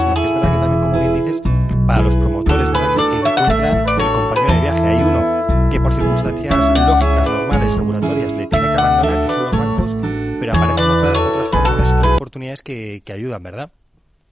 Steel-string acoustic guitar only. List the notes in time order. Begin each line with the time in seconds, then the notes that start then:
Already playing: E4 A4 C#5
0.43 E3
0.93 E4 G#4 B4
1.45 B2
1.95 E4 G#4 B4
2.46 D3
2.96 D4 F#4 A4
3.47 A3
3.97 D4 F#4 A4
4.48 E3
4.98 B3 E4 B4
5.50 B2
6.00 B3 E4 G#4
6.50 C#3
7.01 C#4 E4 G#4
7.51 G#3
8.02 C#4 E4 G#4
8.52 D3
9.03 D4 F#4 A4
9.53 A3
10.03 D4 F#4 A4
10.53 E3
11.03 E4 F#4 B4
11.53 B2
12.03 E4 F#4 G#4